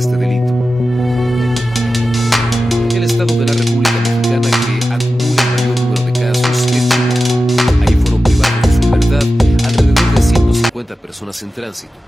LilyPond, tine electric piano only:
\new Staff \with { instrumentName = "Tine electric piano" } { \clef bass \time 4/4 \key ces \lydian \tempo 4 = 157 <b, b fis'>8 b8 b,8 b,8 b,8 b8 fis'8 b,8 | bes,8 bes8 bes,8 bes,4 bes8 f'8 bes,8 | bes,8 bes8 bes,8 bes,8 bes,8 bes8 f'8 bes,8 | b,8 b8 b,8 b,8 b,8 b8 fis'8 b,8 |
b,8 b8 b,8 b,8 b,8 b8 fis'8 b,8 | bes,8 bes8 bes,8 bes,8 bes,8 bes8 f'8 bes,8 | bes,8 bes8 bes,8 bes,8 bes,8 bes8 f'8 bes,8 | }